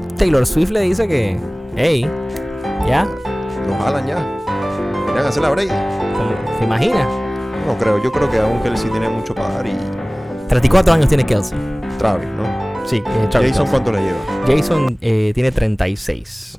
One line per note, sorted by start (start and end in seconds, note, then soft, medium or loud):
0.00 0.20 F1 medium
0.00 0.20 F2 medium
0.00 0.20 A3 soft
0.00 0.20 C4 soft
0.00 0.20 F4 soft
0.00 1.69 C5 soft
0.00 1.73 F5 medium
0.18 0.44 C2 medium
0.18 0.44 C3 medium
0.49 0.66 A3 soft
0.49 0.66 C4 soft
0.49 0.66 F4 soft
0.79 1.06 F1 medium
0.79 1.06 F2 medium
1.10 1.27 A3 soft
1.10 1.27 C4 soft
1.10 1.28 F4 soft
1.41 1.68 C2 medium
1.41 1.68 C3 medium
1.72 1.89 A3 soft
1.72 1.89 C4 soft
1.72 1.89 F4 soft
2.03 2.29 C2 medium
2.03 2.29 C3 medium
2.34 2.51 G3 medium
2.34 2.51 C4 medium
2.34 2.51 E4 medium
2.64 2.90 G1 medium
2.64 2.90 G2 medium
2.64 2.79 G4 medium
2.64 2.79 G5 loud
2.80 2.95 A4 medium
2.80 2.95 A5 medium
2.95 3.12 G3 medium
2.95 3.12 C4 medium
2.95 3.12 E4 medium
2.95 3.24 B4 medium
2.95 3.25 B5 loud
3.25 3.51 C2 medium
3.25 3.51 C3 medium
3.25 3.68 A4 medium
3.25 3.71 A5 loud
3.56 3.73 G3 medium
3.56 3.73 C4 medium
3.56 3.73 E4 medium
3.71 4.14 G4 medium
3.71 4.17 G5 loud
3.86 4.12 G1 medium
3.86 4.12 G2 medium
4.16 4.33 G3 medium
4.16 4.34 C4 medium
4.16 4.34 E4 medium
4.16 4.46 A4 medium
4.16 4.47 A5 loud
4.47 4.73 G1 medium
4.47 4.73 G2 loud
4.47 4.62 B4 loud
4.47 4.62 B5 loud
4.62 4.91 D5 medium
4.62 4.93 D6 loud
4.78 4.94 G3 medium
4.78 4.95 B3 medium
4.78 4.95 F4 medium
4.94 5.08 C5 medium
4.94 5.09 C6 loud
5.08 5.34 D1 medium
5.08 5.34 D2 medium
5.08 5.23 D5 medium
5.08 5.23 D6 loud
5.25 5.39 A4 medium
5.25 5.39 A5 loud
5.38 5.55 G3 medium
5.38 5.56 B3 medium
5.38 5.56 F4 medium
5.38 5.68 B4 medium
5.38 5.69 B5 loud
5.69 5.95 G1 medium
5.69 5.95 G2 loud
5.69 5.98 G4 medium
5.69 5.98 D5 medium
5.69 6.00 G5 loud
6.00 6.17 G3 medium
6.00 6.17 B3 medium
6.00 6.17 F4 medium
6.00 6.14 A4 medium
6.00 6.15 A5 loud
6.15 6.44 B4 medium
6.15 6.45 B5 loud
6.30 6.56 D1 medium
6.30 6.56 D2 medium
6.47 6.61 A4 medium
6.47 6.62 A5 loud
6.62 6.79 G3 medium
6.62 6.79 B3 medium
6.62 6.77 F4 medium
6.62 6.76 G4 medium
6.62 6.77 G5 loud
6.77 6.92 F4 medium
6.77 6.92 F5 loud
6.92 7.18 C2 loud
6.92 7.18 C3 medium
6.92 7.80 C5 medium
6.92 7.80 G5 medium
6.92 7.82 C6 loud
7.23 7.39 G3 medium
7.23 7.40 C4 medium
7.23 7.40 E4 medium
7.53 7.79 G1 medium
7.53 7.79 G2 medium
7.83 8.00 G3 medium
7.83 8.00 C4 medium
7.83 8.01 E4 medium
7.83 8.12 C5 medium
7.83 8.14 C6 loud
8.13 8.40 D1 medium
8.13 8.40 D2 loud
8.13 8.28 B4 medium
8.13 8.29 B5 loud
8.30 8.45 A4 medium
8.30 8.45 A5 medium
8.44 8.61 F#3 medium
8.44 8.62 C4 medium
8.44 8.62 D4 medium
8.44 8.73 G4 medium
8.44 8.75 G5 loud
8.75 9.01 A1 medium
8.75 9.01 A2 medium
8.75 8.90 A4 medium
8.75 8.90 A5 loud
8.91 9.06 B4 medium
8.91 9.06 B5 loud
9.05 9.22 F#3 medium
9.05 9.23 C4 medium
9.05 9.23 D4 medium
9.05 9.35 A4 medium
9.05 9.36 A5 medium
9.36 9.63 G1 medium
9.36 9.62 G2 medium
9.36 11.48 G4 medium
9.36 11.48 D5 medium
9.36 11.52 G5 medium
9.68 9.85 G3 soft
9.68 9.85 B3 medium
9.68 9.85 D4 medium
9.98 10.24 D1 medium
9.98 10.24 D2 medium
10.29 10.46 G3 medium
10.29 10.46 B3 soft
10.29 10.47 D4 medium
10.59 10.86 G1 medium
10.59 10.86 G2 medium
10.90 11.13 A1 medium
10.90 11.13 A2 medium
11.21 11.44 B1 medium
11.21 11.44 B2 medium
11.52 11.75 D2 medium
11.52 11.75 D3 medium
11.83 12.09 C2 medium
11.83 12.09 C3 medium
12.14 12.31 G3 soft
12.14 12.31 C4 soft
12.14 12.31 E4 medium
12.44 12.70 G1 medium
12.44 12.70 G2 medium
12.44 12.59 G4 medium
12.44 12.60 G5 loud
12.60 12.75 A4 medium
12.60 12.75 A5 medium
12.75 12.92 G3 soft
12.75 12.92 C4 medium
12.75 12.92 E4 medium
12.75 13.04 B4 medium
12.75 13.05 B5 loud
13.05 13.32 C2 medium
13.05 13.32 C3 medium
13.05 13.48 A4 medium
13.05 13.51 A5 loud
13.36 13.53 G3 medium
13.36 13.54 C4 medium
13.36 13.54 E4 medium
13.51 13.94 G4 medium
13.51 13.97 G5 medium
13.66 13.92 G1 medium
13.66 13.92 G2 medium
13.97 14.14 G3 medium
13.97 14.14 C4 medium
13.97 14.15 E4 medium
13.97 14.26 A4 medium
13.97 14.27 A5 loud
14.28 14.54 G1 medium
14.28 14.54 G2 loud
14.28 14.42 B4 medium
14.28 14.43 B5 loud
14.42 14.72 D5 medium
14.42 14.73 D6 loud
14.58 14.74 G3 medium
14.58 14.75 B3 medium
14.58 14.75 F4 medium
14.74 14.88 C5 medium
14.74 14.88 C6 loud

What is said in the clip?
Taylor Swift le dice que, hey, ya, Lo jalan ya. Como querían hacer a Brady. como, ¿te imaginas? Yo no creo. Yo creo que aún Kelsey tiene mucho para dar y 34 años tiene Kelsey. Travis, ¿no? Sí, eh, Jason. ¿cuánto le lleva? Jason eh, tiene 36.